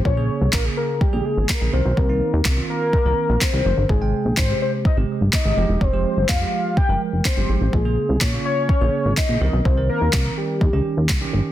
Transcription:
<<
  \new Staff \with { instrumentName = "Soft synth lead" } { \time 4/4 \key bes \dorian \tempo 4 = 125 des''4 bes'8 bes'8 g'8 aes'8 bes'8 c''8 | bes'4. bes'4. c''4 | aes'4 c''8 c''8 ees''8 r8 ees''4 | c''4 f''8 f''8 g''8 r8 c''4 |
aes'4 des''8 des''4. ees''4 | c''8 bes'4 g'4. r4 | }
  \new Staff \with { instrumentName = "Tine electric piano" } { \time 4/4 \key bes \dorian r16 <des bes aes'>8. r16 <des bes aes'>8. r16 <des bes aes'>8. r16 <des bes aes'>16 <ees c' bes'>8 | r16 <ees c' ees'>8. r16 <ees c' f'>8. r16 <ees c' bes'>8. r16 <ees c' bes'>8. | r16 <c aes g''>8. r16 <c aes g'>8. r16 <c aes g'>8. r16 <c aes g'>16 <f aes g'>8 | r16 <f aes g'>8. r16 <f aes g'>8. r16 <f aes bes'>8. r16 <f aes g'>8. |
r16 <des bes aes'>8. r16 <des bes f'>8. r16 <des bes aes'>8. r16 <des bes aes'>16 <ees c' bes'>8 | r16 <ees c' bes'>8. r16 <ees c' bes'>8. r16 <ees des' g'>8. r16 <ees des' g'>8. | }
  \new Staff \with { instrumentName = "Analog synth bass" } { \clef bass \time 4/4 \key bes \dorian bes,,8. c,16 bes,,8 r8. bes,,16 r16 aes,,16 r16 bes,,16 c,16 ces,16 | c,8. ees,16 c,8 r8. c,16 r16 bes,,16 r16 c,16 ges,,16 g,,16 | aes,,8. bes,,16 aes,,8 r8. aes,,16 r16 g,,16 r16 aes,,16 f,,16 fes,,16 | f,,8. g,,16 f,,8 r8. g,,16 r16 f,,16 r16 g,,16 aes,,16 a,,16 |
bes,,8. c,16 bes,,8 r8. bes,,16 r16 aes,,16 r16 bes,,16 c,16 ces,16 | c,8. ees,16 c,8 r8 ees,16 des,16 r16 ees,16 c,8 g,,16 r16 | }
  \new DrumStaff \with { instrumentName = "Drums" } \drummode { \time 4/4 bd4 <hc bd sn>4 bd4 <hc bd sn>4 | bd4 <hc bd sn>4 bd4 <hc bd sn>4 | bd4 <hc bd sn>4 bd4 <hc bd sn>4 | bd4 <hc bd sn>4 bd4 <hc bd sn>4 |
bd4 <hc bd sn>4 bd4 <hc bd sn>4 | bd4 <hc bd sn>4 bd4 <hc bd sn>4 | }
>>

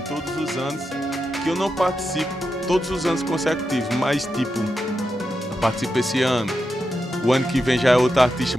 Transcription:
<<
  \new Staff \with { instrumentName = "Supersaw synth" } { \time 4/4 \key fis \minor \tempo 4 = 140 eis''8 r16 eis''8. r16 eis''8 eis''8 r16 a''8 b''8 | cis''8 r16 cis''8. r16 cis''8 b'8 r16 gis'8 a'8 | d''8 r16 d''8. r16 d''8 cis''8 r16 a'8 b'8 | cis''8 r16 cis''8. r16 cis''8 b'8 r16 gis'8 a'8 |
eis''8 r16 eis''8. r16 eis''8 cis''8 r16 b'8 a'8 | }
  \new Staff \with { instrumentName = "Grand piano" } { \time 4/4 \key fis \minor fis'8 eis'4. cis'2 | fis'4. eis'4. cis'4~ | cis'8 fis'4. eis'2 | b'4. a'4. gis'4~ |
gis'8 eis'4. eis'2 | }
  \new Staff \with { instrumentName = "Ambient pad" } { \time 4/4 \key fis \minor <cis, cis gis eis' gis'>1 | <fis, fis a cis' cis''>1 | <gis, gis b d' d''>1 | <fis, cis a fis' cis''>1 |
<cis, cis gis eis' gis'>1 | }
  \new Staff \with { instrumentName = "Synth pluck" } { \clef bass \time 4/4 \key fis \minor r1 | fis16 r16 fis16 fis16 r16 fis16 fis16 r16 fis16 fis16 r16 fis16 fis16 r16 fis16 fis16 | r16 gis16 gis16 r16 gis16 gis16 r16 gis16 gis16 r16 gis16 gis16 r16 gis16 gis16 r16 | fis16 fis16 r16 fis16 fis16 r16 fis16 fis16 r16 fis16 fis16 r16 fis16 fis16 r16 fis16 |
eis16 r16 eis16 eis16 r16 eis16 eis16 r16 eis16 eis16 r16 eis16 eis16 r16 eis16 eis16 | }
  \new DrumStaff \with { instrumentName = "Drums" } \drummode { \time 4/4 hh16 hh16 hh16 hh16 <hc hh>16 hh16 hh16 hh16 hh16 hh16 <hc hh>16 hh16 <hc hh>16 hh16 hh16 hh16 | hh16 hh16 hh16 hh16 <hc hh>16 hh16 hh16 hh16 hh16 hh16 hh16 hh16 <hc hh>16 hh16 hh16 hh16 | hh16 hh16 hh16 hh16 <hc hh>16 hh16 hh16 hh16 hh16 hh16 hh16 hh16 <hc hh>16 hh16 hh16 hh16 | hh16 hh16 hh16 hh16 <hc hh>16 hh16 hh16 hh16 hh16 hh16 hh16 hh16 <hc hh>16 hh16 hh16 hh16 |
hh16 hh16 hh16 hh16 <hc hh>16 hh16 hh16 hh16 hh16 hh16 <hc hh>16 hh16 <hc hh>16 hh16 hh16 hh16 | }
>>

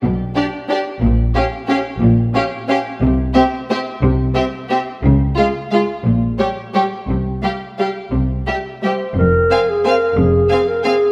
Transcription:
<<
  \new Staff \with { instrumentName = "Violin section" } { \time 3/4 \key g \major \tempo 4 = 177 r4 d''4 d''4 | \key f \minor r4 f''4 f''4 | r4 f''4 f''4 | r4 e''4 e''4 |
r4 e''4 e''4 | r4 f''4 f''4 | r4 des''4 des''4 | r4 f''4 f''4 |
r4 e''4 e''4 | r4 aes''4 aes''4 | r4 aes''4 aes''4 | }
  \new Staff \with { instrumentName = "Clarinet" } { \time 3/4 \key g \major r2. | \key f \minor r2. | r2. | r2. |
r2. | r2. | r2. | r2. |
r2 c''4 | bes'4. aes'8 bes'4 | aes'4. bes'8 aes'4 | }
  \new Staff \with { instrumentName = "Violin section" } { \time 3/4 \key g \major r4 g'4 g'4 | \key f \minor r4 g'4 g'4 | r4 g'4 g'4 | r4 g'4 g'4 |
r4 g'4 g'4 | r4 f'4 f'4 | r4 g'4 g'4 | r4 g'4 g'4 |
r4 g'4 g'4 | r4 f''4 f''4 | r4 f''4 f''4 | }
  \new Staff \with { instrumentName = "Viola section" } { \time 3/4 \key g \major r4 d'4 d'4 | \key f \minor r4 des'4 des'4 | r4 des'4 des'4 | r4 c'4 c'4 |
r4 c'4 c'4 | r4 aes4 aes4 | r4 g4 g4 | r4 g4 g4 |
r4 g4 g4 | r4 c'4 c'4 | r4 c'4 c'4 | }
  \new Staff \with { instrumentName = "Cello section" } { \clef bass \time 3/4 \key g \major b,4 r2 | \key f \minor bes,4 r2 | bes,4 r2 | c4 r2 |
c4 r2 | des4 r2 | bes,4 r2 | c4 r2 |
c4 r2 | f,4 r2 | f,4 r2 | }
  \new Staff \with { instrumentName = "Double bass section" } { \clef bass \time 3/4 \key g \major b,,4 r2 | \key f \minor bes,,4 r2 | bes,,4 r2 | c,4 r2 |
c,4 r2 | des,4 r2 | bes,,4 r2 | c,4 r2 |
c,4 r2 | f,,4 r2 | f,,4 r2 | }
>>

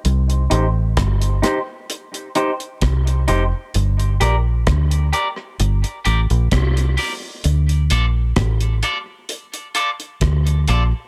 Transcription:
<<
  \new Staff \with { instrumentName = "Clean electric guitar" } { \time 4/4 \key c \dorian \tempo 4 = 65 r8 <ees' g' c''>8 r8 <ees' g' c''>8 r8 <ees' g' c''>8 r8 <ees' g' c''>8 | r8 <g' bes' d''>8 r8 <g' bes' d''>8 r8 <g' bes' d''>8 r8 <g' bes' d''>8 | r8 <f' a' d''>8 r8 <f' a' d''>8 r8 <f' a' d''>8 r8 <f' a' d''>8 | }
  \new Staff \with { instrumentName = "Fingered electric bass" } { \clef bass \time 4/4 \key c \dorian c,8 a,,8 g,,8 r4. c,8 f,,16 r16 | g,,8 bes,,8 d,8 r8 g,,16 r16 a,,16 bes,,16 c,8 r8 | d,8 bes,,8 a,,8 r4. d,8 bes,,16 r16 | }
  \new DrumStaff \with { instrumentName = "Drums" } \drummode { \time 4/4 hh16 hh16 hh8 <hh bd ss>16 hh16 <hh ss>8 hh16 hh16 hh16 hh16 <hh bd ss>16 hh16 hh8 | hh16 hh16 hh8 <hh bd ss>16 hh16 hh8 hh16 hh16 hh16 hh16 <hh bd ss>16 hh16 hho8 | hh16 hh16 hh8 <hh bd ss>16 hh16 hh8 hh16 hh16 hh16 hh16 <hh bd ss>16 hh16 hh8 | }
>>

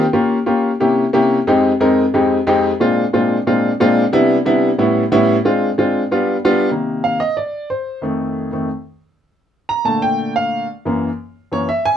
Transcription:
<<
  \new Staff \with { instrumentName = "Upright piano" } { \time 4/4 \key c \minor \tempo 4 = 181 r16 <bes des' f' g'>8. r16 <bes des' f' g'>8. r16 <c bes des' e' g'>8. r16 <c bes des' e' g'>8. | r16 <f, aes c' ees' g'>8. r16 <f, aes c' ees' bes'>8. r16 <f, aes c' ees' g'>8. r16 <f, aes c' ees' g'>8. | r16 <bes, aes c' d' f'>8. r16 <bes, aes c' d' f'>8. r16 <bes, aes c' d' f'>8. r16 <bes, aes c' d' f'>8. | r16 <c g b d' e'>8. r16 <c g b d' e'>8. r16 <a, g b cis' e'>8. r16 <a, g b cis' e'>8. |
r16 <aes c' d' f'>8. r16 <aes c' d' f'>8. r16 <g b d' f'>8. r16 <g b d' f'>8. | r4 f''8 ees''8 d''4 c''4 | r1 | r4 bes''8 a''8 g''4 f''4 |
r2 r8 cis''8 e''8 aes''8 | }
  \new Staff \with { instrumentName = "Upright piano" } { \clef bass \time 4/4 \key c \minor r1 | r1 | r1 | r1 |
r1 | <c ees bes>4. r2 r8 | <f, ees a>4. <f, ees a>8 r2 | r4. <bes, d a>2~ <bes, d a>8 |
r8 <fis, e ais>8 r4. <fis, e ais>8 r4 | }
>>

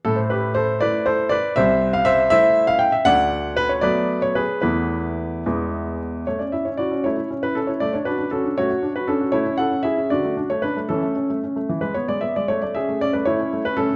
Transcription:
<<
  \new Staff \with { instrumentName = "Grand piano" } { \time 6/8 \key a \minor \tempo 4. = 78 a'16 c''16 <g' b'>8 <a' c''>8 <b' d''>8 <a' c''>8 <b' d''>8 | <c'' e''>8. f''16 <c'' e''>8 <c'' e''>8. f''16 g''16 e''16 | \key a \major <d'' fis''>4 b'16 cis''16 <b' d''>8. cis''16 <gis' b'>8 | <e' b'>2~ <e' b'>8 r8 |
cis''16 d''16 e''16 cis''16 <fis' d''>8 <e' cis''>8. b'16 a'16 cis''16 | d''16 cis''16 <d' b'>8 <cis' a'>8 <fis' cis''>8. b'16 <cis' a'>8 | <e' cis''>8 <a' fis''>8 <gis' e''>8 <fis' d''>8. cis''16 <d' b'>8 | <cis' a'>4. r16 b'16 cis''16 d''16 e''16 d''16 |
cis''16 d''16 <gis' e''>8 d''16 b'16 <e' cis''>8. b'16 <cis' a'>8 | }
  \new Staff \with { instrumentName = "Grand piano" } { \time 6/8 \key a \minor a,4. <a e'>4. | c,4. <a e'>4. | \key a \major d,4. <fis a b>4. | <e, e a b>4. <e, e gis b>4. |
a16 cis'16 e'16 cis'16 e'16 cis'16 a16 e'16 cis'16 e'16 cis'16 e'16 | a16 d'16 fis'16 d'16 fis'16 d'16 a16 fis'16 d'16 fis'16 d'16 fis'16 | a16 cis'16 e'16 cis'16 e'16 cis'16 d16 a16 d'16 a16 r16 a16 | e16 a16 cis'16 a16 cis'16 a16 e16 gis16 b16 gis16 b16 gis16 |
a16 a16 cis'16 a16 cis'16 a16 a16 cis'16 a16 cis'16 a16 cis'16 | }
>>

